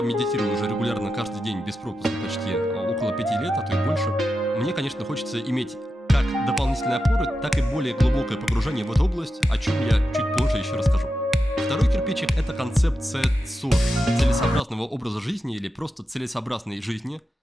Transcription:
0.00 0.34 G#3 medium
0.00 0.35 C#4 medium
0.00 0.35 F4 medium
0.00 0.13 A#4 loud
0.00 0.35 A#4 medium
0.14 1.06 G#4 medium
0.38 2.01 G#3 medium
0.38 2.02 D#4 medium
0.38 2.02 C5 medium
0.38 2.02 G5 medium
2.04 3.68 G2 medium
2.04 3.68 A#3 medium
2.04 3.68 D#4 medium
2.04 3.68 G4 medium
2.04 3.69 C#5 medium
2.53 2.75 A#4 medium
2.76 2.99 C#5 medium
3.01 3.26 D#5 medium
3.24 3.49 F5 loud
3.48 3.71 G5 loud
3.72 4.19 G2 soft
3.72 4.19 A#3 soft
3.72 4.18 D#4 soft
3.72 4.19 G4 soft
3.72 4.20 C#5 medium
3.72 3.94 D#5 loud
3.96 4.21 C#5 medium
4.19 6.06 G#3 medium
4.19 6.06 D#4 medium
4.19 6.06 F4 medium
4.19 5.15 C5 medium
4.19 6.06 C5 medium
6.09 7.96 G#3 medium
6.09 7.96 C#4 medium
6.09 7.97 F4 medium
6.09 7.97 A#4 medium
6.09 kick loud
6.34 6.59 G5 loud
6.58 6.81 F5 loud
6.58 finger snap loud
6.58 kick loud
6.81 7.31 F5 loud
7.05 kick loud
7.29 7.78 C#5 loud
7.53 finger snap loud
7.53 kick loud
7.77 8.72 C5 medium
8.00 9.63 G#3 medium
8.00 9.64 D#4 medium
8.00 9.64 G4 medium
8.00 9.64 C5 medium
8.00 kick loud
8.48 finger snap loud
8.48 kick loud
8.96 kick loud
9.43 finger snap loud
9.43 kick loud
9.67 11.53 G2 medium
9.67 11.54 A#3 medium
9.67 11.54 D#4 medium
9.67 11.54 G4 medium
9.67 11.54 C#5 medium
9.91 kick loud
10.14 10.63 D#5 loud
10.38 finger snap loud
10.38 kick loud
10.62 13.24 C#5 loud
10.86 kick loud
11.33 finger snap loud
11.33 kick loud
11.57 13.44 G2 medium
11.57 13.44 A#3 medium
11.57 13.44 D#4 medium
11.57 13.44 G4 medium
11.57 13.44 C#5 medium
11.81 kick loud
12.29 finger snap loud
12.29 kick loud
12.76 kick loud
13.24 finger snap loud
13.24 kick loud
13.71 14.00 A#1 loud
13.71 14.60 G#3 medium
13.71 13.93 A#3 medium
13.71 14.60 A#3 medium
13.71 14.60 C#4 medium
13.71 13.93 F4 medium
13.71 13.93 G#4 medium
13.71 13.93 C#5 medium
13.71 kick loud
13.71 snare medium
13.71 crash medium
13.71 riser medium
13.95 14.18 F5 loud
14.07 14.36 A#2 medium
14.07 14.28 A#3 medium
14.07 14.28 F4 medium
14.07 14.28 G#4 medium
14.07 14.28 C#5 medium
14.19 14.42 C#5 loud
14.19 kick loud
14.19 snare medium
14.43 14.60 A#1 medium
14.43 14.57 A#3 medium
14.43 14.57 F4 medium
14.43 14.57 G#4 medium
14.43 14.57 A#4 medium
14.43 14.52 C#5 medium
14.50 14.59 C5 medium

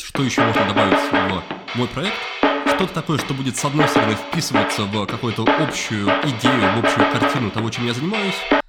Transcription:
0.15 kick medium
0.15 open hi-hat medium
0.38 snare soft
0.54 snare soft
0.54 open hi-hat medium
0.76 snare soft
0.91 snare medium
0.91 open hi-hat medium
1.13 snare medium
1.29 kick medium
1.29 open hi-hat medium
1.51 kick medium
1.68 open hi-hat medium
2.05 open hi-hat medium
2.43 snare loud
2.43 open hi-hat medium
2.66 snare soft
2.80 kick medium
2.80 open hi-hat medium
3.18 kick medium
3.18 open hi-hat medium
3.57 open hi-hat medium
3.79 snare soft
3.95 snare loud
3.95 open hi-hat medium
4.32 kick medium
4.32 open hi-hat medium
4.54 snare soft
4.70 open hi-hat medium
4.93 closed hi-hat soft
5.08 kick medium
5.08 open hi-hat medium
5.31 closed hi-hat soft
5.46 snare medium
5.46 open hi-hat medium
5.69 kick medium
5.85 open hi-hat medium
6.07 snare soft
6.22 kick loud
6.22 open hi-hat medium
6.45 snare soft
6.62 snare soft
6.62 open hi-hat medium
6.83 snare soft
7.00 snare loud
7.00 open hi-hat medium
7.22 snare medium
7.37 kick medium
7.37 open hi-hat medium
7.58 kick medium
7.75 open hi-hat medium
8.13 open hi-hat medium
8.51 snare medium
8.51 open hi-hat medium

